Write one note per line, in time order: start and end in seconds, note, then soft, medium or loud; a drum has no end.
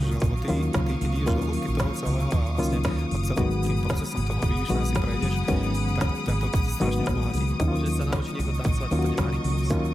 0.00 0.15 C#2 loud
0.00 0.48 D#3 medium
0.00 0.48 F#3 medium
0.00 3.34 F#3 medium
0.00 0.49 A#3 medium
0.00 0.49 C#4 medium
0.00 0.12 F4 medium
0.00 3.34 F5 medium
0.00 3.34 C#6 medium
0.00 9.94 D#6 medium
0.11 shaker medium
0.20 0.40 A#1 loud
0.20 kick loud
0.20 closed hi-hat medium
0.20 muted conga soft
0.20 low conga medium
0.20 shaker medium
0.37 shaker soft
0.48 0.68 D#2 medium
0.48 1.17 D#3 medium
0.48 1.17 F#3 medium
0.48 1.18 A#3 medium
0.48 1.18 C#4 medium
0.48 1.18 F4 medium
0.48 open hi-hat medium
0.48 muted conga soft
0.48 shaker medium
0.62 shaker soft
0.73 0.93 C#2 loud
0.73 kick medium
0.73 snare loud
0.73 closed hi-hat medium
0.73 high conga medium
0.73 shaker medium
0.88 shaker soft
1.01 1.28 C#2 loud
1.01 open hi-hat medium
1.01 high conga medium
1.15 shaker medium
1.26 1.56 D#2 loud
1.26 2.19 D#3 medium
1.26 2.19 F#3 medium
1.26 2.19 A#3 medium
1.26 2.19 C#4 medium
1.26 2.19 F4 medium
1.26 kick loud
1.26 closed hi-hat medium
1.26 muted conga soft
1.26 shaker medium
1.41 shaker medium
1.53 open hi-hat medium
1.53 muted conga soft
1.53 shaker medium
1.67 1.86 A#1 medium
1.67 shaker medium
1.79 kick medium
1.79 snare loud
1.79 closed hi-hat medium
1.79 high conga medium
1.79 shaker medium
1.93 shaker medium
2.06 2.25 C#2 loud
2.06 open hi-hat medium
2.06 low conga medium
2.06 shaker medium
2.20 shaker medium
2.31 2.59 D#2 medium
2.31 kick loud
2.31 closed hi-hat medium
2.31 muted conga soft
2.31 shaker medium
2.46 shaker soft
2.57 2.85 C#2 medium
2.57 3.27 D#3 medium
2.57 3.28 F#3 medium
2.57 3.28 A#3 medium
2.57 3.28 C#4 medium
2.57 3.28 F4 loud
2.57 open hi-hat medium
2.57 muted conga soft
2.57 low conga medium
2.57 shaker medium
2.72 shaker soft
2.84 3.04 D#2 medium
2.84 kick medium
2.84 snare medium
2.84 closed hi-hat medium
2.84 high conga medium
2.84 shaker medium
2.98 shaker soft
3.11 3.30 F#1 medium
3.11 open hi-hat medium
3.11 high conga medium
3.23 shaker medium
3.36 3.79 G#1 loud
3.36 4.29 D#3 medium
3.36 4.29 F#3 medium
3.36 4.29 G#3 medium
3.36 4.30 B3 medium
3.36 4.30 F#4 loud
3.36 7.55 G#4 medium
3.36 7.56 F#5 medium
3.36 7.56 B5 medium
3.36 kick loud
3.36 closed hi-hat medium
3.36 muted conga soft
3.36 shaker medium
3.51 shaker medium
3.63 open hi-hat medium
3.63 muted conga soft
3.63 shaker medium
3.77 3.97 F#1 medium
3.77 shaker medium
3.89 kick loud
3.89 snare loud
3.89 closed hi-hat medium
3.89 high conga medium
3.89 shaker medium
4.04 shaker medium
4.16 4.36 G#1 loud
4.16 open hi-hat medium
4.16 low conga medium
4.16 shaker medium
4.30 shaker medium
4.42 4.61 F#1 medium
4.42 kick loud
4.42 closed hi-hat medium
4.42 muted conga medium
4.42 low conga medium
4.42 shaker medium
4.56 shaker soft
4.68 4.96 A#1 medium
4.68 5.38 D#3 medium
4.68 5.38 F#3 medium
4.68 5.39 G#3 medium
4.68 5.39 B3 medium
4.68 5.39 F#4 medium
4.68 open hi-hat medium
4.68 muted conga soft
4.68 shaker medium
4.83 shaker soft
4.95 5.14 G#1 loud
4.95 kick loud
4.95 snare medium
4.95 closed hi-hat medium
4.95 high conga medium
4.95 shaker medium
5.10 shaker soft
5.22 5.41 F#1 loud
5.22 open hi-hat medium
5.22 high conga medium
5.36 shaker medium
5.48 5.89 G#1 loud
5.48 6.40 D#3 medium
5.48 6.40 F#3 medium
5.48 6.40 G#3 medium
5.48 6.40 B3 medium
5.48 6.40 C#4 medium
5.48 kick loud
5.48 closed hi-hat medium
5.48 muted conga soft
5.48 shaker medium
5.63 shaker medium
5.74 open hi-hat medium
5.74 muted conga medium
5.74 shaker medium
5.88 6.07 F#1 medium
5.88 shaker medium
6.01 kick loud
6.01 snare loud
6.01 closed hi-hat medium
6.01 high conga medium
6.01 shaker medium
6.15 shaker medium
6.26 6.46 G#1 loud
6.26 open hi-hat medium
6.26 low conga medium
6.26 shaker medium
6.42 shaker soft
6.53 6.72 A#1 medium
6.53 kick loud
6.53 closed hi-hat medium
6.53 muted conga soft
6.53 shaker medium
6.68 shaker soft
6.80 6.99 G#1 medium
6.80 7.49 D#3 medium
6.80 7.49 F#3 medium
6.80 7.50 G#3 medium
6.80 6.88 A#3 medium
6.80 7.50 F#4 loud
6.80 open hi-hat medium
6.80 muted conga medium
6.80 low conga medium
6.80 shaker soft
6.87 7.53 B3 medium
6.95 shaker medium
7.06 7.25 A#1 medium
7.06 kick medium
7.06 snare loud
7.06 closed hi-hat medium
7.06 high conga medium
7.06 shaker medium
7.22 shaker soft
7.33 7.52 C#2 medium
7.33 open hi-hat medium
7.33 high conga medium
7.33 shaker medium
7.48 shaker medium
7.60 8.01 D#2 loud
7.60 8.52 D#3 medium
7.60 8.52 F#3 medium
7.60 9.94 F#3 medium
7.60 8.52 A#3 medium
7.60 8.52 C#4 medium
7.60 7.67 E4 medium
7.60 9.94 D#5 medium
7.60 9.94 C#6 medium
7.60 kick loud
7.60 closed hi-hat medium
7.60 muted conga soft
7.60 shaker medium
7.68 8.55 F4 medium
7.75 shaker medium
7.86 open hi-hat medium
7.86 muted conga medium
7.86 shaker medium
8.01 8.19 C#2 medium
8.01 shaker medium
8.12 kick medium
8.12 snare loud
8.12 closed hi-hat medium
8.12 high conga medium
8.12 shaker medium
8.27 shaker medium
8.39 8.57 C#2 loud
8.39 open hi-hat medium
8.39 low conga medium
8.39 shaker medium
8.54 shaker medium
8.64 8.83 A#1 medium
8.64 kick loud
8.64 closed hi-hat medium
8.64 muted conga soft
8.64 low conga medium
8.64 shaker medium
8.80 shaker soft
8.91 9.10 D#2 medium
8.91 9.60 D#3 medium
8.91 9.60 F#3 medium
8.91 9.60 A#3 medium
8.91 9.60 C#4 medium
8.91 8.99 F4 medium
8.91 open hi-hat medium
8.91 muted conga medium
8.91 shaker medium
8.99 9.64 F#4 medium
9.05 shaker medium
9.17 9.36 C#2 loud
9.17 kick loud
9.17 snare medium
9.17 closed hi-hat medium
9.17 high conga medium
9.17 shaker medium
9.32 shaker soft
9.44 9.70 C#2 loud
9.44 open hi-hat medium
9.44 high conga medium
9.57 shaker medium
9.70 9.94 D#2 medium
9.70 9.94 D#3 medium
9.70 9.94 F#3 medium
9.70 9.94 A#3 medium
9.70 9.94 C#4 medium
9.70 9.94 F4 medium
9.70 kick loud
9.70 closed hi-hat medium
9.70 shaker medium
9.85 shaker medium